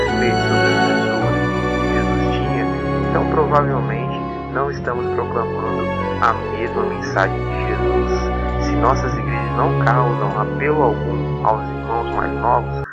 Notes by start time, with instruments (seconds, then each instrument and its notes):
Already playing: trombone section B2 D4, harp B2 B3 D4 G#4 B4 D5, french horn section B4, flute section B5, violin section B6
0.07 tuba A1, double bass section A1, trombone section A2 C#4, cello section A2, harp A2, french horn section F#4, violin section F#4 C#5 F#6, trumpet section A4, flute section F#5, oboe F#5
0.11 viola section A3 C#4
0.27 harp F#3
0.65 harp C#5
0.84 harp A4
1.03 harp F#5
1.19 tuba B1, double bass section B1, cello section B2, harp B2, trombone section B2 B3, viola section F#3 D4, french horn section D4, trumpet section F#4, flute section D5, oboe D5, violin section D6
1.23 violin section F#4 B4
1.41 harp B3
1.61 harp F#4
1.82 violin section A4, harp B4
2.22 harp F#5
2.42 tuba C#2, double bass section C#2, trombone section G#2 C#4, harp C#3, cello section C#3, viola section F3 C#4, violin section C#4 G#4 C#6, french horn section C#4, flute section C#5, oboe C#5
2.65 harp F3
2.86 harp G#4
3.08 harp F4
3.28 harp C#5
3.50 harp G#5
3.69 trumpet section F4, violin section G#4, harp F5
3.89 harp G#5
4.11 violin section F#4, harp C#5
4.31 harp F4
4.52 violin section F4, harp G#4
4.73 harp F#2 C#4
4.78 harp A3
4.83 harp C#4
4.87 tuba F#1, harp F#4, viola section F#4
4.91 double bass section F#1, cello section F#2, oboe C#5, violin section F#5, flute section A5
5.28 viola section A4, violin section A5
5.65 trombone section F#3 A3, french horn section C#4 F#4, viola section C#5, violin section C#6
6.03 violin section C#4 B5, viola section B4
6.40 viola section A4, violin section A5
6.75 trombone section F#3 A3, french horn section C#4 F#4, viola section G#4, violin section G#5
6.94 harp B2
6.99 harp B3
7.03 harp D4
7.08 tuba B1, cello section B2, harp F#4, flute section F#5
7.12 double bass section B1, violin section D4 F#5, viola section F#4, oboe D5
7.48 violin section E4
7.83 trombone section F#3 B3, violin section D4, french horn section D4 F#4
8.90 trombone section F#3 B3, french horn section D4 F#4
9.09 harp C#3
9.13 harp G#3
9.17 harp C#4
9.22 tuba C#2, double bass section C#2, violin section C#4 F5, harp C#5, flute section G#5
9.26 cello section C#3, viola section F4, oboe C#5
9.61 viola section G#4, violin section G#5
9.78 flute section A5
9.96 trombone section C#3 G#3, french horn section C#4 G#4, viola section B4, violin section B5
10.17 harp D3
10.22 harp F#3
10.26 harp F#4
10.31 tuba D2, violin section B3 A5, viola section A4, harp B4
10.35 double bass section D2, cello section D3, oboe F#5, flute section B5
10.43 viola section B4
10.51 viola section A4
10.60 viola section B4
10.67 violin section D4, viola section A4
10.76 viola section B4
10.83 viola section A4
10.94 viola section B4
11.01 viola section A4
11.08 trombone section D3 F#3, french horn section B3 B4, violin section F#4, viola section B4
11.15 viola section A4
11.27 harp C#3
11.32 harp G#3
11.37 harp F4
11.41 harp C#5
11.46 tuba C#2, double bass section C#2, cello section C#3, violin section F4 G#5, viola section G#4, oboe F5, flute section G#5
12.22 trombone section C#3 F3, french horn section C#4 G#4